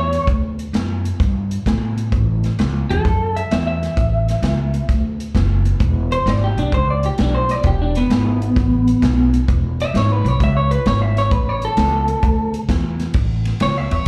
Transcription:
Already playing: E2 C#5
0.13 snare, closed hi-hat
0.27 D2, kick, closed hi-hat
0.59 closed hi-hat
0.73 F#2, snare, closed hi-hat
1.05 closed hi-hat
1.20 G2, kick, snare, closed hi-hat
1.51 closed hi-hat
1.66 A2, kick, snare, closed hi-hat
1.98 closed hi-hat
2.12 A1, kick, closed hi-hat
2.44 snare, closed hi-hat
2.59 C#2, snare, closed hi-hat
2.90 E2 A4, closed hi-hat
3.05 F#2, kick, snare, closed hi-hat
3.36 E5, closed hi-hat
3.51 E2 E5, snare, closed hi-hat
3.67 E5
3.83 snare, closed hi-hat
3.97 A1, kick, closed hi-hat
4.28 snare, closed hi-hat
4.42 C#2, snare, closed hi-hat
4.74 closed hi-hat
4.89 D2, kick, snare, closed hi-hat
5.20 closed hi-hat
5.35 F#1, kick, snare, closed hi-hat
5.65 closed hi-hat
5.80 E1, kick, closed hi-hat
6.12 C5, closed hi-hat
6.26 G#1 D5, snare, closed hi-hat
6.44 G4
6.57 B1 D4, closed hi-hat
6.72 C#2 C5, kick, closed hi-hat
6.90 D5
7.03 G4, closed hi-hat
7.18 B1 D4, snare, closed hi-hat
7.35 C5
7.49 D5, snare, closed hi-hat
7.63 E1 G4, kick, closed hi-hat
7.82 D4
7.95 B3, snare, closed hi-hat
8.10 G#1, snare, closed hi-hat
8.42 closed hi-hat
8.56 A1, kick, snare, closed hi-hat
8.87 closed hi-hat
9.02 B1, kick, snare, closed hi-hat
9.34 closed hi-hat
9.48 E1, kick, closed hi-hat
9.80 E5, snare, closed hi-hat
9.94 G#1 C#5, snare, closed hi-hat
10.12 B4
10.24 B1 C#5, closed hi-hat
10.40 C#2 E5, kick, snare, closed hi-hat
10.57 C#5
10.71 B4, closed hi-hat
10.86 G#1 C#5, snare, closed hi-hat
11.02 E5
11.17 C#5, snare, closed hi-hat
11.31 A1 B4, kick, closed hi-hat
11.49 C#5
11.62 A4, closed hi-hat
11.77 C#2, snare, closed hi-hat
12.08 closed hi-hat
12.23 D2, kick, closed hi-hat
12.54 closed hi-hat
12.69 E2, kick, snare, closed hi-hat
13.00 snare, closed hi-hat
13.14 A1, kick, ride
13.45 snare, ride
13.60 C#2 C#5, snare, ride
13.78 E5
13.91 E2 C#5, ride

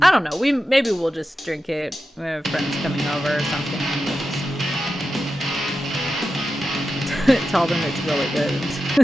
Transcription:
0.32 closed hi-hat
0.85 closed hi-hat
1.39 closed hi-hat
1.92 closed hi-hat
2.46 F#1 F#2 C#3, kick, crash
2.59 F#1 F#2 C#3, kick
2.72 F#1 F#2 C#3, kick, crash
2.99 F#1 F#2 C#3, snare, crash
3.13 F#1 F#2 C#3, kick
3.26 F#1 F#2 C#3, kick, crash
3.40 A1 A2 E3, kick
3.53 F#1 F#2 C#3, kick, crash
3.66 F#1 F#2 C#3, kick
3.80 F#1 F#2 C#3, kick, crash
3.93 F#1 F#2 C#3, kick
4.07 F#1 F#2 C#3, snare, crash
4.20 F#1 F#2 C#3, kick
4.34 F#1 F#2 C#3, kick, crash
4.60 B1 B2 F#3, kick, crash
4.73 E2 E3 B3, kick
4.87 F#1 F#2 C#3, kick, crash
5.00 F#1 F#2 C#3, kick
5.14 F#1 F#2 C#3, snare, crash
5.27 muted distorted electric guitar stroke, muted picked electric bass stroke
5.40 F#1 F#2 C#3, kick, crash
5.53 C#2 C#3 G#3, kick
5.67 F#1 F#2 C#3, kick, crash
5.94 E2 E3 B3, kick, crash
6.08 F#1 F#2 C#3, kick
6.22 F#1 F#2 C#3, snare, crash
6.35 C#2 C#3 G#3, kick
6.48 F#1 F#2 C#3, kick, crash
6.62 F#1 F#2 C#3, kick
6.75 F#1 F#2 C#3, kick, crash
6.88 F#1 F#2 C#3, kick
7.01 F#1 F#2 C#3, kick, crash
7.28 F#1 F#2 C#3, snare, crash
7.42 F#1 F#2 C#3, kick
7.55 F#1 F#2 C#3, kick, crash
7.69 A1 A2 E3, kick
7.82 F#1 F#2 C#3, kick, crash
7.95 F#1 F#2 C#3, kick
8.09 F#1 F#2 C#3, kick, crash
8.22 F#1 F#2 C#3, kick
8.36 F#1 F#2 C#3, snare, crash
8.49 F#1 F#2 C#3, kick
8.63 F#1 F#2 C#3, kick, crash
8.89 B1 B2 F#3, kick, crash

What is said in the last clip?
I don't know. We maybe we'll just drink it. We have friends coming over or something, and we'll just you know tell them it's really good and